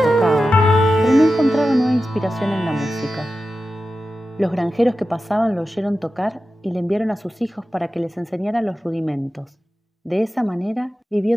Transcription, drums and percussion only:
0.02 tabla ke
0.11 tabla te
0.18 tabla te
0.27 tabla te
0.36 tabla ke
0.44 tabla te
0.52 tabla na, tabla ge

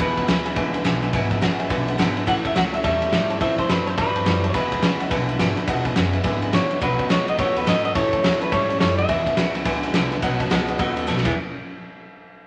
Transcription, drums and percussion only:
0.17 kick, ride
0.28 snare, ride
0.46 ride
0.56 kick, ride
0.74 ride
0.85 snare, ride
1.02 snare, ride
1.13 kick, snare, ride
1.31 kick, snare, ride
1.42 snare, ride
1.60 ride
1.70 kick, snare, ride
1.88 ride
1.99 snare, ride
2.17 ride
2.27 kick, ride
2.45 kick, snare, ride
2.56 snare, ride
2.74 ride
2.84 kick, ride
3.02 ride
3.12 snare, ride
3.30 ride
3.41 kick, ride
3.58 kick, snare, ride
3.69 snare, ride
3.87 ride
3.98 kick, ride
4.16 ride
4.26 snare, ride
4.44 ride
4.54 kick, snare, ride
4.72 kick, ride
4.82 snare, ride
5.00 ride
5.11 kick, snare, ride
5.29 ride
5.39 snare, ride
5.57 snare, ride
5.68 kick, ride
5.85 kick, ride
5.96 snare, ride
6.13 ride
6.24 kick, snare, ride
6.42 ride
6.53 snare, ride
6.71 ride
6.82 kick, snare, ride
6.99 kick, ride
7.10 snare, ride
7.28 ride
7.39 kick, ride
7.56 ride
7.67 snare, ride
7.85 ride
7.95 kick, snare, ride
8.13 kick, ride
8.24 snare, ride
8.42 ride
8.52 kick, ride
8.70 ride
8.80 snare, ride
8.98 ride
9.09 kick, ride
9.26 kick, snare, ride
9.37 snare, ride
9.55 ride
9.65 kick, ride
9.83 ride
9.94 snare, ride
10.12 snare, ride
10.22 kick, ride
10.40 kick, snare, ride
10.51 snare, ride
10.68 ride
10.79 kick, ride
10.97 ride
11.08 snare
11.17 snare
11.25 kick, crash

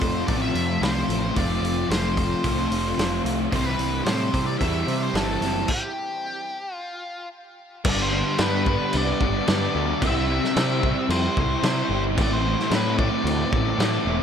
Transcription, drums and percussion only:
0.01 kick, open hi-hat
0.28 kick, open hi-hat
0.55 open hi-hat
0.83 snare, open hi-hat
1.10 open hi-hat
1.36 kick, open hi-hat
1.64 open hi-hat
1.91 snare, open hi-hat
2.17 kick, open hi-hat
2.44 kick, open hi-hat
2.72 open hi-hat
2.99 snare, open hi-hat
3.26 open hi-hat
3.52 kick, open hi-hat
3.79 open hi-hat
4.06 snare, open hi-hat
4.34 kick, open hi-hat
4.61 kick, open hi-hat
4.88 open hi-hat
5.15 snare, open hi-hat
5.42 snare, open hi-hat
5.68 kick, crash
7.85 kick, crash
8.38 snare, crash
8.66 kick
8.93 crash
9.21 kick
9.48 snare, crash
10.02 kick, crash
10.44 snare
10.56 snare, crash
10.83 kick
11.10 crash
11.37 kick
11.63 snare, crash
12.18 kick, crash
12.59 snare
12.71 snare, crash
12.99 kick
13.27 crash
13.53 kick
13.80 snare, crash

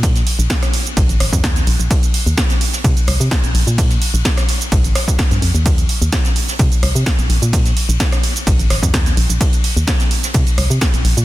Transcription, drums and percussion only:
0.03 kick, closed hi-hat, ride, shaker
0.16 snare, closed hi-hat, shaker
0.26 open hi-hat, ride
0.40 shaker
0.50 kick, snare, closed hi-hat, ride, shaker
0.62 cross-stick, snare, closed hi-hat, shaker
0.73 open hi-hat, ride
0.86 closed hi-hat, ride, shaker
0.97 kick, closed hi-hat, ride, shaker
1.09 closed hi-hat, shaker
1.20 cross-stick, snare, open hi-hat, ride
1.33 kick, shaker
1.44 kick, snare, closed hi-hat, ride, shaker
1.56 snare, closed hi-hat, shaker
1.67 open hi-hat, ride
1.80 closed hi-hat, shaker
1.91 kick, closed hi-hat, ride, shaker
2.03 closed hi-hat, shaker
2.14 open hi-hat, ride
2.27 shaker
2.37 kick, snare, closed hi-hat, ride, shaker
2.50 snare, closed hi-hat, shaker
2.61 open hi-hat
2.73 snare, closed hi-hat, shaker
2.84 kick, closed hi-hat, ride, shaker
2.97 closed hi-hat, ride, shaker
3.07 cross-stick, open hi-hat, ride
3.20 ride, shaker
3.31 kick, snare, closed hi-hat, ride, shaker
3.44 closed hi-hat, shaker
3.55 open hi-hat, ride
3.67 closed hi-hat, ride, shaker
3.78 kick, closed hi-hat, ride, shaker
3.90 snare, closed hi-hat, shaker
4.02 open hi-hat, ride
4.15 shaker
4.25 kick, snare, closed hi-hat, ride, shaker
4.37 cross-stick, snare, closed hi-hat, shaker
4.49 open hi-hat, ride
4.60 closed hi-hat, ride, shaker
4.72 kick, closed hi-hat, ride, shaker
4.84 closed hi-hat, shaker
4.95 cross-stick, snare, open hi-hat, ride
5.08 kick, shaker
5.18 kick, snare, closed hi-hat, ride, shaker
5.31 snare, closed hi-hat, shaker
5.42 open hi-hat, ride
5.55 closed hi-hat, shaker
5.66 kick, closed hi-hat, ride, shaker
5.78 closed hi-hat, shaker
5.89 open hi-hat, ride
6.02 shaker
6.12 kick, snare, closed hi-hat, ride, shaker
6.25 snare, closed hi-hat, shaker
6.36 open hi-hat
6.48 snare, closed hi-hat, shaker
6.59 kick, closed hi-hat, ride, shaker
6.72 closed hi-hat, ride, shaker
6.83 cross-stick, open hi-hat, ride
6.95 ride, shaker
7.06 kick, snare, closed hi-hat, ride, shaker
7.19 closed hi-hat, shaker
7.29 open hi-hat, ride
7.42 closed hi-hat, ride, shaker
7.53 kick, closed hi-hat, ride, shaker
7.65 snare, closed hi-hat, shaker
7.77 open hi-hat, ride
7.90 shaker
8.00 kick, snare, closed hi-hat, ride, shaker
8.12 cross-stick, snare, closed hi-hat, shaker
8.23 open hi-hat, ride
8.36 closed hi-hat, ride, shaker
8.47 kick, closed hi-hat, ride, shaker
8.59 closed hi-hat, shaker
8.70 cross-stick, snare, open hi-hat, ride
8.83 kick, shaker
8.93 kick, snare, closed hi-hat, ride, shaker
9.06 snare, closed hi-hat, shaker
9.17 open hi-hat, ride
9.30 closed hi-hat, shaker
9.41 kick, closed hi-hat, ride, shaker
9.53 closed hi-hat, shaker
9.64 open hi-hat, ride
9.77 shaker
9.87 kick, snare, closed hi-hat, ride, shaker
10.00 snare, closed hi-hat, shaker
10.11 open hi-hat
10.23 snare, closed hi-hat, shaker
10.34 kick, closed hi-hat, ride, shaker
10.46 closed hi-hat, ride, shaker
10.58 cross-stick, open hi-hat, ride
10.71 ride, shaker
10.81 kick, snare, closed hi-hat, ride, shaker
10.94 closed hi-hat, shaker
11.05 open hi-hat, ride
11.17 closed hi-hat, ride, shaker

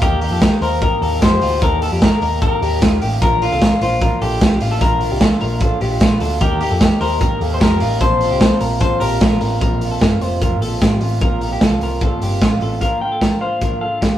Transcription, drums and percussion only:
0.02 kick, closed hi-hat
0.21 open hi-hat
0.42 kick, snare, closed hi-hat
0.62 open hi-hat
0.82 kick, closed hi-hat
1.02 open hi-hat
1.22 kick, snare, closed hi-hat
1.41 open hi-hat
1.62 kick, closed hi-hat
1.82 open hi-hat
2.02 kick, snare, closed hi-hat
2.22 open hi-hat
2.42 kick, closed hi-hat
2.62 open hi-hat
2.82 kick, snare, closed hi-hat
3.02 open hi-hat
3.22 kick, closed hi-hat
3.42 open hi-hat
3.62 kick, snare, closed hi-hat
3.81 open hi-hat
4.01 kick, closed hi-hat
4.22 open hi-hat
4.41 kick, snare, closed hi-hat
4.60 open hi-hat
4.81 kick, closed hi-hat
5.01 open hi-hat
5.21 kick, snare, closed hi-hat
5.41 open hi-hat
5.60 kick, closed hi-hat
5.81 open hi-hat
6.00 kick, snare, closed hi-hat
6.20 open hi-hat
6.41 kick, closed hi-hat
6.61 open hi-hat
6.81 kick, snare, closed hi-hat
7.01 open hi-hat
7.21 kick, closed hi-hat
7.41 open hi-hat
7.61 kick, snare, closed hi-hat
7.80 open hi-hat
8.01 kick, closed hi-hat
8.21 open hi-hat
8.41 kick, snare, closed hi-hat
8.61 open hi-hat
8.80 kick, closed hi-hat
9.01 open hi-hat
9.21 kick, snare, closed hi-hat
9.41 open hi-hat
9.61 kick, closed hi-hat
9.81 open hi-hat
10.01 kick, snare, closed hi-hat
10.21 open hi-hat
10.41 kick, closed hi-hat
10.62 open hi-hat
10.81 kick, snare, closed hi-hat
11.01 open hi-hat
11.21 kick, closed hi-hat
11.41 open hi-hat
11.61 kick, snare, closed hi-hat
11.81 open hi-hat
12.01 kick, closed hi-hat
12.22 open hi-hat
12.41 kick, snare, closed hi-hat
12.61 open hi-hat
12.81 kick, closed hi-hat
13.21 kick, snare, closed hi-hat
13.61 kick, closed hi-hat
14.02 kick, snare, closed hi-hat

